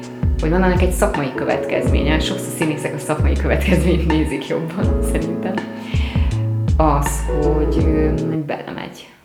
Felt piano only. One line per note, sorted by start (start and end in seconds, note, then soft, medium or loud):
0.00 1.07 B2 medium
0.00 1.08 A3 medium
0.00 1.09 B3 medium
0.00 1.10 C#4 medium
0.00 0.74 E4 medium
0.00 0.74 G#4 medium
1.35 1.50 E4 soft
1.35 1.49 A4 medium
1.50 1.71 G#4 medium
1.50 1.70 C#5 medium
1.72 2.07 F#4 soft
1.72 2.07 B4 medium
1.83 4.77 B2 medium
1.83 4.78 A3 medium
1.83 4.79 C#4 medium
1.89 4.80 D#4 medium
1.89 4.81 G#4 medium
4.80 7.74 A2 medium
4.80 7.75 A3 medium
4.80 7.76 B3 medium
4.85 7.76 C#4 medium
4.85 7.03 E4 medium
4.85 7.04 G#4 medium
7.28 7.43 F#4 medium
7.28 7.42 B4 medium
7.44 7.64 E4 medium
7.44 7.64 A4 medium
7.66 7.81 D#4 soft
7.66 7.83 G#4 medium
7.77 8.35 B2 medium
7.77 8.35 A3 medium
7.77 8.35 C#4 medium
7.82 8.35 D#4 medium
7.82 8.35 G#4 medium